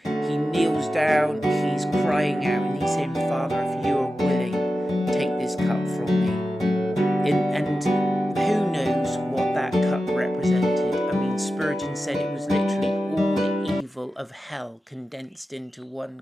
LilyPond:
\new Staff \with { instrumentName = "Nylon-string guitar" } { \time 4/4 \key d \major \tempo 4 = 87 << { <a cis' fis'>8. <a cis' fis'>8. <a cis' fis'>16 r16 <g b fis'>8. <g b fis'>8. <g b fis'>8 | <b d' g'>16 r16 <b d' g'>8 <b d' g'>8 <b d' g'>16 r16 <b d' a'>16 r16 <b d' a'>8. <b d' a'>8. | <fis a cis'>8. <fis a cis'>8. <fis a cis'>8 <g b fis'>8 <g b fis'>8. <g b fis'>8. | <b d' g'>8. <b d' g'>8. <b d' g'>8 <b d' a'>16 r16 <b d' a'>8 r16 <b d' a'>8 <d' e' b'>16~ |
<d' e' b'>8. <d' e' b'>8. <d' e' b'>16 r16 <d' e' b'>16 r16 <d' e' b'>8 r16 <d' e' b'>8 <g cis' e'>16 | } \\ { d4 a,4 d4 d4 | e4 b,4 fis4 fis4 | d4 a,4 d4 d4 | e4 b,4 fis4 fis4 |
g4 d4 g4 g4 | } >> }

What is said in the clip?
He kneels down. He's crying out and he's saying, Father, if you are willing, take this cup from me. And, and who knows what that cup represented? I mean, Spurgeon said it was literally all the evil of hell condensed into one